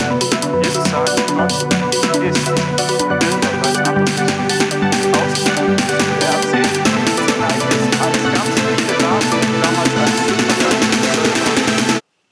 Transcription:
0.00 riser
0.10 B3 B4 B5
0.21 F#4 B4 B5, open hi-hat
0.32 F#4 B4 E5 E6, snare, closed hi-hat
0.42 D4 B4 B5, closed hi-hat
0.53 F#3 B4 B5
0.64 B3 B4 B5, snare, open hi-hat
0.74 F#4 B4 E5 E6, closed hi-hat
0.85 F#3 B4 B5, snare, closed hi-hat
0.96 B3 B4 B5
1.07 F#4 D5 F#5 F#6, open hi-hat
1.17 F#4 B4 B5, snare, closed hi-hat
1.28 D4 B4 B5, closed hi-hat
1.39 F#3 D5 F#5 F#6
1.49 B3 B4 B5, open hi-hat
1.60 F#4 B4 B5, closed hi-hat
1.71 F#3 D5 F#5 F#6, snare, closed hi-hat
1.82 B3 B4 B5
1.92 F#4 B4 B5, open hi-hat
2.03 F#4 B4 E5 E6, snare, closed hi-hat
2.14 D4 B4 B5, closed hi-hat
2.24 F#3 B4 B5
2.35 B3 B4 B5, snare, open hi-hat
2.46 F#4 B4 E5 E6, closed hi-hat
2.57 F#3 B4 B5, snare, closed hi-hat
2.67 B3 B4 B5
2.78 F#4 D5 F#5 F#6, open hi-hat
2.89 F#4 B4 B5, open hi-hat
2.99 D4 B4 B5, closed hi-hat
3.10 F#3 D5 F#5 F#6
3.21 B3 B4 B5, snare, open hi-hat
3.32 F#4 B4 B5, closed hi-hat
3.42 G3 B4 G5 G6, snare, closed hi-hat
3.53 B3 G4 G5
3.64 G4 G5, open hi-hat
3.74 G4 D5 F#5 F#6, closed hi-hat
3.85 D4 G4 G5, closed hi-hat
3.96 G3 G4 G5
4.07 B3 G4 G5, snare, open hi-hat
4.17 G4 D5 F#5 F#6, closed hi-hat
4.28 G3 G4 G5, snare, closed hi-hat
4.39 B3 G4 G5
4.49 G4 F#5 A5 A6, open hi-hat
4.60 G4 G5, snare, closed hi-hat
4.71 D4 G4 G5, closed hi-hat
4.82 G3 F#5 A5 A6
4.92 B3 G4 G5, snare, open hi-hat
5.03 G4 G5, closed hi-hat
5.14 G3 B4 G5 G6, snare, closed hi-hat
5.24 B3 G4 G5
5.35 G4 G5, open hi-hat
5.46 G4 D5 F#5 F#6, snare, closed hi-hat
5.57 D4 G4 G5, closed hi-hat
5.67 G3 G4 G5
5.78 B3 G4 G5, snare, open hi-hat
5.89 G4 D5 F#5 F#6, closed hi-hat
5.99 G3 G4 G5, snare, closed hi-hat
6.10 B3 G4 G5
6.21 D4 B4 G5 G6, open hi-hat
6.32 G4 D5 G5, open hi-hat
6.42 G4 B4 G5, closed hi-hat
6.53 B3 F#5 A5 A6
6.64 G3 G4 G5, snare, open hi-hat
6.75 G4 G5, closed hi-hat
6.85 A3 C5 E5 E6, snare, closed hi-hat
6.96 B3 A4 A5
7.07 E4 A4 A5, snare, open hi-hat
7.17 E4 B4 D5 D6, closed hi-hat
7.28 C4 A4 A5, snare, closed hi-hat
7.39 A3 A4 A5
7.49 B3 A4 A5, snare, open hi-hat
7.60 E4 B4 D5 D6, closed hi-hat
7.71 A3 A4 A5, snare, closed hi-hat
7.82 B3 A4 A5
7.92 E4 A4 F#5 F#6, snare, open hi-hat
8.03 E4 A4 A5, closed hi-hat
8.14 C4 A4 A5, snare, closed hi-hat
8.24 A3 A4 F#5 F#6
8.35 B3 A4 A5, snare, open hi-hat
8.46 E4 A4 A5, closed hi-hat
8.57 A3 C5 E5 E6, snare, closed hi-hat
8.67 B3 A4 A5
8.78 E4 A4 A5, snare, open hi-hat
8.89 E4 B4 D5 D6, closed hi-hat
9.00 C4 A4 A5, snare, closed hi-hat
9.10 A3 A4 A5
9.21 B3 A4 A5, snare, open hi-hat
9.32 E4 B4 D5 D6, closed hi-hat
9.42 A3 A4 A5, snare, closed hi-hat
9.53 B3 A4 A5
9.64 E4 A4 F#5 F#6, snare, open hi-hat
9.75 E4 A4 A5, open hi-hat
9.85 C4 A4 A5, snare, closed hi-hat
9.96 A3 A4 F#5 F#6
10.07 B3 A4 A5, snare, open hi-hat
10.17 E4 A4 A5, closed hi-hat
10.28 A3 A4 F#5 F#6, snare, closed hi-hat
10.39 B3 A4 A5, snare
10.50 E4 A4 A5, snare, open hi-hat
10.60 E4 C5 E5 E6, snare, closed hi-hat
10.71 C4 A4 A5, snare, closed hi-hat
10.82 A3 A4 A5, snare
10.92 B3 A4 A5, snare, open hi-hat
11.03 E4 C5 E5 E6, snare, closed hi-hat
11.14 A3 A4 A5, snare, closed hi-hat
11.25 B3 A4 A5, snare
11.35 E4 E5 G5 G6, snare, open hi-hat
11.46 E4 A4 A5, snare, closed hi-hat
11.57 C4 A4 A5, snare, closed hi-hat
11.67 A3 E5 G5 G6, snare
11.78 B3 A4 A5, snare, open hi-hat
11.89 E4 A4 A5, snare, closed hi-hat

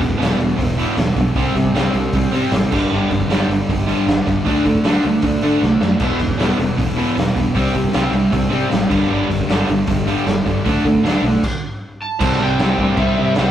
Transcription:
0.00 E1 E2 B2 E3, kick, open hi-hat
0.11 kick
0.20 E1 E2 B2 E3, snare, open hi-hat
0.39 E1 E2 B2 E3, open hi-hat
0.59 E1 E2 B2 E3, kick, open hi-hat
0.78 E2 B2 E3, open hi-hat
0.97 E1 E2 B2 E3, snare, open hi-hat
1.16 B1 E2 B2 E3, kick, open hi-hat
1.35 C2 C3 G3 C4, kick, open hi-hat
1.55 C3 G3 C4, kick, open hi-hat
1.65 kick
1.74 C2 C3 G3 C4, snare, open hi-hat
1.94 C2 C3 G3 C4, open hi-hat
2.13 C2 C3 G3 C4, kick, open hi-hat
2.32 C3 G3 C4, open hi-hat
2.51 A1 C3 G3 C4, snare, open hi-hat
2.72 G1 G2 D3 G3, kick, crash
2.92 G1 G2 D3 G3
3.11 G1 G2 D3 G3, kick, open hi-hat
3.20 kick
3.28 G1, snare, open hi-hat
3.32 G2 D3 G3
3.48 G1 G2, open hi-hat
3.52 D3 G3
3.69 G1 G2 D3 G3, kick, open hi-hat
3.89 G2 D3 G3, open hi-hat
4.06 G1 G2 D3 G3, snare, open hi-hat
4.27 G1 G2 D3 G3, kick, open hi-hat
4.46 D2 D3 A3 D4, kick, open hi-hat
4.65 D3 A3 D4, kick, open hi-hat
4.75 kick
4.84 D2 D3 A3 D4, snare, open hi-hat
5.03 D2 D3 A3, open hi-hat
5.07 D4
5.22 D2 D3, kick, open hi-hat
5.26 A3 D4
5.41 D3 A3 D4, open hi-hat
5.62 C2 D3 A3 D4, snare
5.81 F#2 D3 A3 D4, snare
6.00 E1 E2 B2 E3, kick, crash
6.19 E1 E2 B2 E3, kick, open hi-hat
6.29 kick
6.39 E1 E2 B2 E3, snare, open hi-hat
6.59 E1 E2 B2 E3, open hi-hat
6.78 E1 E2 B2 E3, kick, open hi-hat
6.99 E2 B2 E3, open hi-hat
7.17 E1 E2 B2 E3, snare, open hi-hat
7.36 E1 E2 B2 E3, kick, open hi-hat
7.55 C2 C3 G3 C4, kick, open hi-hat
7.74 C3 G3 C4, kick, open hi-hat
7.84 kick
7.93 C2 C3 G3 C4, snare, open hi-hat
8.13 C2 C3 G3 C4, open hi-hat
8.31 C2 C3 G3, kick, open hi-hat
8.35 C3 G3 C4
8.49 C3, open hi-hat
8.54 C3 G3 C4
8.72 A1 C3 G3 C4, snare, open hi-hat
8.91 G1 G2 D3 G3, kick, crash
9.07 G1 G2
9.11 G2 D3 G3
9.30 G1 G2 D3 G3, kick, open hi-hat
9.39 kick
9.49 G1 G2 D3 G3, snare, open hi-hat
9.67 G1 G2 D3, open hi-hat
9.71 G2 G3
9.87 G1 G2 D3, kick, open hi-hat
9.91 G3
10.06 G2 D3 G3, open hi-hat
10.10 G2 D3 G3
10.27 G1 G2 D3 G3, snare, open hi-hat
10.46 G1 G2 D3 G3, kick, open hi-hat
10.65 D2 D3 A3 D4, kick, open hi-hat
10.85 D3 A3 D4, kick, open hi-hat
10.95 kick
11.04 D2 D3 A3 D4, snare, open hi-hat
11.22 B1 D3 A3, open hi-hat
11.27 D4
11.43 kick, crash
12.02 A5
12.20 C2 C3 G3 C4, kick, crash
12.40 C2 C3 G3 C4 G5
12.59 C2 C3 G3 C4, snare, crash
12.78 A1 C3 C4, kick
12.82 C3 G3
12.97 C2 C3 G3 C4 E5, kick, crash
13.18 C2 C3 G3 C4
13.35 C2 C3 G3 C4 F#5, snare, crash

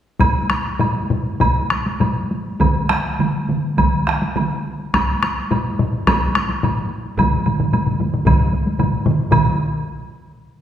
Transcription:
0.20 taiko, taiko low-mid, taiko high, high woodblock
0.35 taiko high
0.50 taiko rim, taiko high, high woodblock
0.66 taiko high
0.79 taiko low-mid, taiko high, high woodblock
0.96 taiko high
1.10 taiko low-mid, taiko high
1.26 taiko high
1.40 taiko, taiko low-mid, taiko high, high woodblock
1.56 taiko high
1.70 taiko rim, taiko high
1.86 taiko high
2.00 taiko low-mid, taiko high, high woodblock
2.16 taiko high
2.31 taiko high
2.46 taiko high
2.60 taiko, taiko mid, taiko high, high woodblock
2.76 taiko high
2.89 taiko rim, taiko high, high woodblock
3.05 taiko high
3.19 taiko mid, taiko high, high woodblock
3.34 taiko high
3.49 taiko mid, taiko high
3.64 taiko high
3.78 taiko, taiko mid, taiko high, high woodblock
4.07 taiko rim, taiko high
4.22 taiko high
4.36 taiko mid, taiko high, high woodblock
4.51 taiko high
4.80 taiko high
4.94 taiko rim, taiko, taiko high, high woodblock
5.08 taiko high
5.23 taiko rim, taiko high, high woodblock
5.37 taiko high
5.51 taiko low-mid, taiko high, high woodblock
5.65 taiko high
5.79 taiko low-mid, taiko high
5.93 taiko high
6.07 taiko rim, taiko, taiko high, high woodblock
6.22 taiko high
6.35 taiko rim, taiko high
6.50 taiko high
6.63 taiko low-mid, taiko high, high woodblock
6.78 taiko high
7.06 taiko high
7.18 taiko, taiko low-mid, taiko mid, taiko high, high woodblock
7.32 taiko low-mid, taiko mid, taiko high
7.46 taiko low-mid, taiko mid, taiko high, high woodblock
7.59 taiko low-mid, taiko mid
7.73 taiko low-mid, taiko mid, taiko high, high woodblock
7.86 taiko low-mid, taiko mid, taiko high
8.00 taiko low-mid, taiko mid, taiko high
8.13 taiko low-mid, taiko mid, taiko high
8.26 taiko, taiko low-mid, taiko mid, taiko high, high woodblock
8.40 taiko high
8.53 taiko high
8.66 taiko high
8.79 taiko low-mid, taiko mid, taiko high, high woodblock
8.93 taiko high
9.05 taiko low-mid, taiko mid, taiko high
9.19 taiko high
9.31 taiko, taiko low-mid, taiko mid, taiko high, high woodblock

